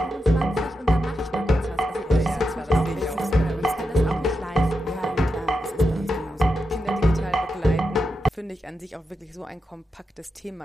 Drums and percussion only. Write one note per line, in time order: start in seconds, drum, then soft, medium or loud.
0.11 cowbell soft
0.26 bombo rim soft
0.26 bombo low medium
0.26 cowbell medium
0.26 djembe bass medium
0.26 low conga medium
0.41 bombo rim medium
0.41 high conga medium
0.56 cowbell soft
0.56 djembe slap medium
0.56 djembe tone medium
0.56 high conga soft
0.87 bombo rim medium
0.87 bombo low medium
0.87 cowbell soft
0.87 djembe slap soft
0.87 djembe bass medium
0.87 low conga medium
1.03 cowbell soft
1.03 djembe slap medium
1.18 djembe tone medium
1.33 bombo rim medium
1.33 cowbell soft
1.33 djembe slap soft
1.33 high conga medium
1.49 bombo low medium
1.49 djembe slap medium
1.49 djembe bass medium
1.49 low conga medium
1.64 bombo rim soft
1.64 cowbell soft
1.79 bombo rim medium
1.79 djembe tone medium
1.95 cowbell soft
1.95 djembe slap medium
2.10 bombo rim soft
2.10 bombo low medium
2.10 cowbell medium
2.10 high conga soft
2.10 djembe bass medium
2.10 low conga medium
2.26 bombo rim medium
2.26 high conga medium
2.40 cowbell soft
2.40 djembe slap medium
2.40 djembe tone medium
2.40 high conga soft
2.56 bombo rim soft
2.56 djembe slap soft
2.56 high conga soft
2.70 bombo rim medium
2.70 bombo low medium
2.70 cowbell soft
2.70 djembe bass medium
2.70 low conga medium
2.85 bombo rim soft
2.85 cowbell soft
2.85 djembe slap medium
3.01 djembe tone medium
3.01 high conga soft
3.18 bombo rim medium
3.18 cowbell medium
3.18 high conga soft
3.33 bombo low medium
3.33 djembe slap medium
3.33 high conga soft
3.33 djembe bass medium
3.33 low conga medium
3.48 cowbell medium
3.48 djembe slap soft
3.48 high conga soft
3.63 bombo rim medium
3.63 djembe tone medium
3.79 cowbell medium
3.79 djembe slap medium
3.95 bombo rim soft
3.95 bombo low medium
3.95 cowbell medium
3.95 djembe bass medium
3.95 low conga medium
4.11 bombo rim medium
4.11 high conga soft
4.25 cowbell medium
4.25 djembe slap medium
4.25 djembe tone medium
4.25 high conga soft
4.56 bombo rim medium
4.56 bombo low medium
4.56 cowbell soft
4.56 djembe slap soft
4.56 djembe bass medium
4.56 low conga medium
4.71 cowbell medium
4.71 djembe slap medium
4.87 djembe tone medium
5.03 bombo rim medium
5.03 cowbell medium
5.03 djembe slap soft
5.03 high conga soft
5.17 bombo low medium
5.17 djembe slap medium
5.17 djembe bass medium
5.17 low conga medium
5.34 bombo rim soft
5.34 cowbell soft
5.48 bombo rim medium
5.48 djembe tone medium
5.64 cowbell soft
5.64 djembe slap medium
5.79 bombo rim soft
5.79 bombo low medium
5.79 cowbell medium
5.79 djembe bass medium
5.79 low conga medium
5.96 high conga medium
6.09 cowbell soft
6.09 djembe slap medium
6.09 djembe tone medium
6.09 high conga soft
6.40 bombo rim medium
6.40 bombo low medium
6.40 cowbell soft
6.40 djembe slap soft
6.40 djembe bass medium
6.40 low conga medium
6.56 cowbell soft
6.56 djembe slap medium
6.71 djembe tone medium
6.87 bombo rim medium
6.87 cowbell soft
6.87 djembe slap soft
6.87 high conga medium
7.02 bombo low medium
7.02 djembe slap medium
7.02 djembe bass medium
7.02 low conga medium
7.18 bombo rim soft
7.18 cowbell soft
7.34 bombo rim loud
7.34 djembe tone medium
7.49 djembe slap medium
7.64 bombo rim soft
7.64 bombo low medium
7.64 cowbell medium
7.64 djembe bass medium
7.64 low conga medium
7.79 bombo rim medium
7.79 high conga medium
7.95 cowbell soft
7.95 djembe slap medium
7.95 high conga soft
7.95 djembe tone medium
8.25 bombo rim medium
8.25 bombo low medium